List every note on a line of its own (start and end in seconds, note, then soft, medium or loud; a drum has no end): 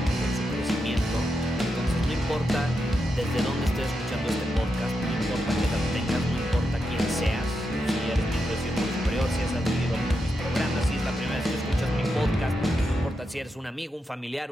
0.04 0.48 B1 medium
0.04 0.49 B2 loud
0.04 0.50 F#3 medium
0.04 0.50 B3 loud
0.04 kick loud
0.04 crash loud
0.24 crash medium
0.50 0.93 D2 loud
0.50 0.95 D3 medium
0.50 0.95 A3 loud
0.50 0.95 D4 loud
0.50 crash soft
0.68 snare loud
0.68 crash medium
0.95 1.11 A1 medium
0.95 1.12 A2 medium
0.95 1.12 E3 medium
0.95 1.12 A3 medium
0.95 kick loud
0.95 crash loud
1.12 1.54 E1 medium
1.12 1.57 E2 medium
1.12 1.56 B2 medium
1.12 1.57 E3 loud
1.12 crash medium
1.43 crash medium
1.57 1.85 B1 loud
1.57 1.85 B2 medium
1.57 1.86 F#3 loud
1.57 1.86 B3 loud
1.57 snare loud
1.57 crash medium
1.87 2.02 E1 medium
1.87 2.03 E2 medium
1.87 2.03 B2 loud
1.87 2.03 E3 loud
1.87 kick medium
1.87 crash medium
2.03 2.30 E1 medium
2.03 2.31 E2 loud
2.03 2.32 B2 loud
2.03 2.32 E3 loud
2.03 kick loud
2.03 crash medium
2.20 snare soft
2.32 2.47 E1 medium
2.32 2.45 E2 medium
2.32 2.45 B2 medium
2.32 crash medium
2.48 2.75 E1 medium
2.48 2.71 E2 medium
2.48 2.72 B2 medium
2.48 snare loud
2.48 crash medium
2.76 2.92 B1 loud
2.76 2.92 B2 medium
2.76 2.93 F#3 medium
2.76 2.92 B3 loud
2.76 crash medium
2.93 3.20 E1 medium
2.93 3.17 E2 medium
2.93 3.17 B2 medium
2.93 kick loud
2.93 crash medium
3.21 3.64 E1 loud
3.21 3.66 E2 medium
3.21 3.65 B2 loud
3.21 3.67 E3 loud
3.21 crash medium
3.38 snare loud
3.38 crash medium
3.66 4.09 B1 loud
3.66 4.11 B2 medium
3.66 4.11 F#3 loud
3.66 4.11 B3 loud
3.66 kick loud
3.66 crash medium
3.84 crash medium
3.98 snare soft
4.11 4.54 D2 medium
4.11 4.57 D3 loud
4.11 4.57 A3 loud
4.11 4.58 D4 loud
4.11 crash soft
4.28 snare loud
4.28 crash medium
4.57 4.99 B1 loud
4.57 5.01 B2 medium
4.57 5.01 F#3 medium
4.57 5.02 B3 loud
4.57 kick loud
4.57 crash medium
4.74 crash medium
5.01 5.17 A1 medium
5.01 5.17 A2 medium
5.01 5.18 E3 medium
5.01 5.18 A3 loud
5.01 crash medium
5.18 5.44 G1 loud
5.18 5.46 G2 medium
5.18 5.46 D3 medium
5.18 5.46 G3 loud
5.18 snare medium
5.34 snare medium
5.46 5.62 E1 loud
5.46 5.62 E2 medium
5.46 5.62 B2 medium
5.46 5.63 E3 loud
5.46 snare loud
5.57 snare loud
5.63 5.90 E1 loud
5.63 5.91 E2 medium
5.63 5.91 B2 loud
5.63 5.91 E3 loud
5.63 kick loud
5.63 crash loud
5.91 6.06 E1 medium
5.91 6.05 E2 medium
5.91 6.05 B2 medium
5.91 crash medium
6.07 6.34 E1 medium
6.07 6.30 E2 medium
6.07 6.31 B2 medium
6.07 snare loud
6.07 crash medium
6.35 6.51 B1 medium
6.35 6.52 B2 medium
6.35 6.52 F#3 medium
6.35 6.52 B3 medium
6.35 crash medium
6.52 6.79 E1 medium
6.52 6.75 E2 medium
6.52 6.75 B2 medium
6.52 kick loud
6.52 crash medium
6.80 7.22 E1 loud
6.80 7.24 E2 medium
6.80 7.24 B2 loud
6.80 7.25 E3 loud
6.80 crash medium
6.98 snare loud
6.98 crash medium
7.25 7.67 B1 loud
7.25 7.69 B2 medium
7.25 7.70 F#3 loud
7.25 7.70 B3 loud
7.25 kick loud
7.25 crash medium
7.44 crash medium
7.60 snare soft
7.70 8.12 D2 medium
7.70 8.14 D3 medium
7.70 8.15 A3 loud
7.70 8.15 D4 loud
7.70 crash medium
7.88 snare loud
7.88 crash medium
8.15 8.31 A1 medium
8.15 8.31 A2 medium
8.15 8.31 E3 medium
8.15 8.32 A3 loud
8.15 kick loud
8.15 crash medium
8.31 8.74 E1 loud
8.31 8.76 E2 medium
8.31 8.74 B2 loud
8.31 8.76 E3 loud
8.31 crash loud
8.61 crash medium
8.75 9.03 B1 loud
8.75 9.03 B2 loud
8.75 9.04 F#3 loud
8.75 9.04 B3 loud
8.75 snare loud
8.75 crash medium
9.03 9.20 E1 loud
9.03 9.17 E2 medium
9.03 9.18 B2 loud
9.03 9.18 E3 loud
9.03 kick loud
9.03 crash medium
9.18 9.48 E1 medium
9.18 9.47 E2 medium
9.18 9.47 B2 loud
9.18 9.48 E3 loud
9.18 kick loud
9.18 crash medium
9.48 9.65 E1 medium
9.48 9.62 E2 medium
9.48 9.62 B2 medium
9.48 crash medium
9.65 9.92 E1 medium
9.65 9.88 E2 medium
9.65 9.88 B2 medium
9.65 snare loud
9.65 crash medium
9.93 10.08 B1 loud
9.93 10.09 B2 medium
9.93 10.10 F#3 medium
9.93 10.10 B3 loud
9.93 crash medium
10.10 10.35 E1 medium
10.10 10.33 E2 medium
10.10 10.33 B2 medium
10.10 kick loud
10.10 crash medium
10.36 10.78 E1 loud
10.36 10.82 E2 loud
10.36 crash medium
10.40 10.82 B2 loud
10.40 10.83 E3 loud
10.55 snare loud
10.55 crash loud
10.83 11.25 B1 medium
10.83 11.27 B2 loud
10.83 11.27 F#3 loud
10.83 11.27 B3 loud
10.83 kick loud
10.83 crash medium
10.99 crash medium
11.15 snare soft
11.26 11.68 D2 loud
11.26 11.71 D3 medium
11.26 11.72 A3 loud
11.26 11.72 D4 loud
11.26 crash soft
11.44 snare loud
11.44 crash medium
11.71 12.14 B1 loud
11.71 12.16 B2 medium
11.71 12.16 F#3 medium
11.71 12.17 B3 loud
11.71 kick loud
11.71 crash medium
11.88 high tom medium
12.04 snare medium
12.17 12.33 A1 loud
12.17 12.32 A2 medium
12.17 12.33 E3 medium
12.17 12.33 A3 loud
12.17 mid tom medium
12.25 kick medium
12.32 12.60 G1 loud
12.32 12.60 G2 medium
12.32 12.61 D3 loud
12.32 12.61 G3 medium
12.32 mid tom loud
12.48 mid tom medium
12.60 12.77 E1 medium
12.60 12.74 E2 medium
12.60 12.75 B2 loud
12.60 12.76 E3 loud
12.60 snare loud
12.71 floor tom loud
12.76 13.05 E1 medium
12.76 12.99 E2 medium
12.76 13.00 B2 medium
12.76 13.00 E3 loud
12.76 kick loud
12.76 floor tom loud
12.76 splash medium